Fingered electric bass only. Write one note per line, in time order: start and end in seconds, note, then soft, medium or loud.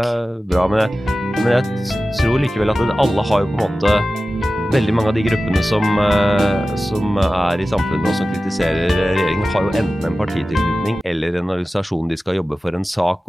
0.53 0.74 C2 medium
0.93 1.14 B1 medium
1.22 1.32 G2 medium
1.35 1.91 G2 medium
1.89 2.11 G#1 medium
2.19 2.41 G1 medium
2.59 2.81 F1 medium
2.87 2.98 D2 medium
3.02 3.58 D2 medium
3.58 3.80 E2 medium
3.88 4.09 A1 loud
4.27 4.49 G1 medium
4.57 4.67 E2 medium
4.69 5.27 E2 medium
5.26 5.47 G1 medium
5.56 5.77 A1 medium
5.96 6.17 E1 medium
6.23 6.34 C2 medium
6.38 6.94 C2 medium
6.94 7.15 B1 medium
7.23 7.43 C2 medium
7.63 7.84 B1 medium
7.91 8.02 G2 medium
8.03 8.60 G2 medium
8.59 8.81 A1 medium
8.90 9.11 G1 medium
9.30 9.51 F1 medium
9.59 9.69 D2 medium
9.71 10.28 D2 medium
10.28 10.49 E2 medium
10.57 10.78 A1 medium
10.97 11.01 G1 medium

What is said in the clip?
Det er bra, men jeg, men jeg tror likevel at det, alle har jo på en måte Veldig mange av de gruppene som, eh, som, er i samfunnet og som kritiserer regjeringen, har jo enten en partitilknytning eller en organisasjon de skal jobbe for en sak.